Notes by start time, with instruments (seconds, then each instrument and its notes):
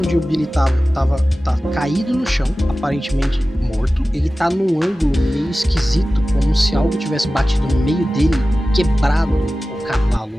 0.02 sub bass C#2, fm electric piano G3 C#4 D#4 F4, kick, closed hi-hat, shaker
0.06 fm electric piano C5
0.22 shaker
0.36 high conga, low conga
0.53 sub bass C#2, closed hi-hat, shaker
0.67 clap, closed hi-hat, shaker
0.85 shaker
1.00 sub bass C#2, high conga
1.18 sub bass C#2, shaker
1.31 kick, closed hi-hat, shaker
1.49 closed hi-hat, high conga, shaker
1.63 sub bass C#2, fm electric piano G3 C#4 D#4 F4 C5, kick
1.81 closed hi-hat, shaker
1.95 closed hi-hat, high conga, shaker
2.13 low conga, shaker
2.27 sub bass F1, clap
2.45 closed hi-hat, high conga, shaker
2.57 sub bass F1, fm electric piano G#3 C4 D#4 F4, kick, closed hi-hat, shaker
2.62 fm electric piano C5
2.77 closed hi-hat, shaker
2.90 high conga, low conga
3.09 sub bass F1, closed hi-hat, shaker
3.23 clap, closed hi-hat, shaker
3.41 closed hi-hat, shaker
3.55 sub bass F1, kick, high conga
3.73 sub bass F1, closed hi-hat, shaker
3.87 kick, closed hi-hat, shaker
4.05 closed hi-hat, high conga, shaker
4.19 kick
4.37 closed hi-hat, shaker
4.50 closed hi-hat, high conga, shaker
4.68 closed hi-hat, shaker
4.82 clap
5.00 sub bass F1, closed hi-hat, high conga, shaker
5.13 sub bass G#1, fm electric piano G#3 C4 D#4 G4, analog synth pad G#3 G5 A#5 C6, kick, closed hi-hat, crash, shaker
5.17 fm electric piano A#4
5.32 shaker
5.46 low conga
5.64 sub bass G#1, kick, closed hi-hat, high conga, shaker
5.78 clap, closed hi-hat, shaker
5.96 high conga, shaker
6.10 sub bass G#1
6.28 sub bass G#1, shaker
6.42 closed hi-hat, shaker
6.60 closed hi-hat, shaker
6.72 sub bass G#1, fm electric piano G#3 C4 D#4 G4
6.76 fm electric piano A#4
6.92 closed hi-hat, shaker
7.06 closed hi-hat, shaker
7.24 high conga, low conga, shaker
7.37 sub bass G#1, clap
7.55 closed hi-hat, shaker
7.67 sub bass G#1, fm electric piano G#3 C4 D#4 G4, kick, closed hi-hat, shaker
7.71 fm electric piano A#4
7.88 shaker
8.03 low conga
8.19 sub bass G#1, kick, closed hi-hat, high conga, shaker
8.33 clap, closed hi-hat, shaker
8.51 high conga, shaker
8.66 sub bass G#1
8.84 sub bass G#1, high conga, shaker
8.98 closed hi-hat, shaker
9.16 closed hi-hat, shaker
9.28 sub bass G#1, fm electric piano G#3 C4 D#4 G4, kick
9.32 fm electric piano A#4
9.48 closed hi-hat, shaker
9.62 closed hi-hat, shaker
9.80 shaker
9.93 sub bass G#1, clap
10.11 closed hi-hat, shaker